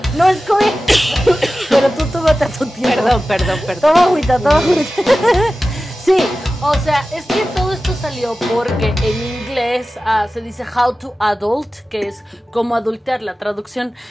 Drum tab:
CC |----------------|----------------|x---------------|----------------|
HH |o-o-o-o-o-o-o-o-|o-o-o-o-o-o-o-o-|--o-o-o-o-o-o-o-|o-o-o-o-o-o-----|
SD |----o-------o---|----o-------o---|----o-------o---|----o-------o---|
T2 |----------------|----------------|----------------|--------------o-|
FT |----------------|----------------|----------------|---------------o|
BD |o-----o-o-----o-|o-----o-o-----o-|o-----o-o-----o-|o-----o-o-------|

CC |x---------------|
HH |----------------|
SD |----------------|
T2 |----------------|
FT |----------------|
BD |o---------------|